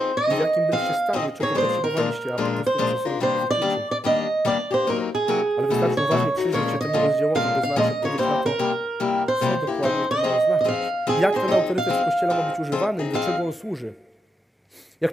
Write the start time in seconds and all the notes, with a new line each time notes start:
Already playing: F3 C4 D#4 G#4 C5
0.17 D#5
0.30 F3 C4 D#4 G#4
0.72 F3 C4 D#4 G#4 F5
1.13 F3 C4 D#4 G#4 D#5
1.40 C4 D#4 G#4 C#5
1.55 A#2 F3 G#3 D4 F4 A#4 C5
1.84 A#4
1.97 A#2 F3 G#3 D4 F4 A#4
2.38 A#2 F3 G#3 D4 F4 A#4
2.66 C5
2.78 A#2 F3 G#3 D4 F4 A#4
3.05 G#3 D4 F4 A#4
3.20 D#3 G3 A#3 D4 G4 C5
3.50 D5
3.62 D#3 G3 A#3 D4 G4
3.91 D5
4.04 D#3 G3 A#3 D4 G4 D#5
4.45 D#3 G3 A#3 D4 G4 D5
4.71 A#3 D4 G4 C5
4.87 C3 F#3 A#3 D#4 A#4
5.15 G#4
5.28 C3 F#3 A#3 D#4 A#4
5.70 B2 F#3 A3 D#4 F#4
5.97 C#5
6.11 B2 F#3 A3 D#4 F#4
6.37 A3 D#4 F#4
6.52 A#2 F3 G#3 C#4 F4 A#4 C#5
6.81 D#5
6.93 A#2 F3 G#3 C#4 F4 A#4
7.35 A#2 F3 G#3 C#4 F4 A#4 F5
7.63 F5
7.76 A#2 F3 G#3 C#4 F4 A#4 D#5
8.02 G#3 C#4 F4 A#4 C#5
8.18 C3 G3 A#3 E4 G4 C5
8.46 A#4
8.59 C3 G3 A#3 E4 G4
9.00 C3 G3 A#3 E4 G4
9.28 C5
9.41 C3 G3 A#3 E4 G4
9.67 A#3 E4 G4
9.83 F3 C4 D#4 G#4 C5
10.11 D#5
10.24 F3 C4 D#4 G#4
10.61 F3 D#5
10.65 C4 D#4 G#4 F5
11.07 F3 C4 D#4 G#4
11.32 C4 D#4 G#4 C5
11.48 F3 C4 D#4 G#4 D#5
11.78 F5
11.89 F3 C4 D#4 G#4
12.30 F3 C4 D#4 G#4
12.72 F3 C4 D#4 G#4
12.99 C4 D#4 G#4
13.13 F3 C4 D#4 G#4 F5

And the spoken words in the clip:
i w jakim byliście stanie, czego potrzebowaliście, a po prostu Was osądził i wykluczył. Ale wystarczy uważnie przyjrzeć się temu rozdziałowi, by znaleźć odpowiedź na to, co dokładnie to ma oznaczać. Jak ten autorytet w Kościele ma być używany i do czego on służy. Jak